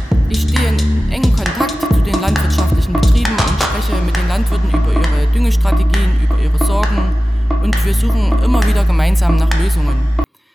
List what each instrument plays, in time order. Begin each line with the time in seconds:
0.12 detuned saw bass D2, kick
0.34 closed hi-hat
0.48 detuned saw bass D2, closed hi-hat
0.56 finger snap
0.79 closed hi-hat
1.01 detuned saw bass D1
1.23 kick, closed hi-hat
1.37 closed hi-hat
1.46 finger snap
1.60 cross-stick
1.69 closed hi-hat
1.83 cross-stick
1.91 kick
2.14 cross-stick, closed hi-hat
2.27 detuned saw bass D2, closed hi-hat
2.36 finger snap
2.50 closed hi-hat
2.58 cross-stick, closed hi-hat
2.72 kick
2.94 detuned saw bass A1, cross-stick
3.03 detuned saw bass A1, kick, closed hi-hat
3.17 closed hi-hat
3.25 finger snap
3.39 detuned saw bass A1, kick, clap
3.47 detuned saw bass D2, closed hi-hat
3.62 clap
3.69 detuned saw bass A1
3.92 cross-stick
4.15 finger snap
4.52 cross-stick
4.74 cross-stick
4.96 cross-stick
5.04 finger snap
5.72 cross-stick
5.94 finger snap
6.31 cross-stick
6.61 cross-stick
6.83 finger snap
6.98 cross-stick
7.51 cross-stick
7.73 finger snap
8.10 cross-stick
8.32 cross-stick
8.54 cross-stick
8.62 finger snap
9.29 cross-stick
9.51 finger snap
9.88 cross-stick
10.19 cross-stick